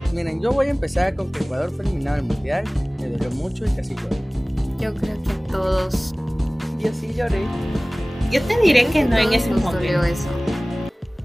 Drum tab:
HH |xxxxxxxx|xxxxxxxx|xxxxxxxx|xxxxxxxx|
SD |--o---o-|--o---o-|--o---o-|--o---o-|
BD |o-ooo---|ooo-o---|o-ooo--o|-oo-o---|

HH |xxxxxxxx|xxxxxxxx|
SD |--o---o-|--oo--o-|
BD |o-ooo---|ooo-o---|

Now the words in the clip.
Miren, yo voy a empezar con que Ecuador fue eliminado del mundial. Me dolió mucho y casi lloro. Yo creo que a todos. Yo sí lloré. Yo te diré que no en ese momento. dolió eso.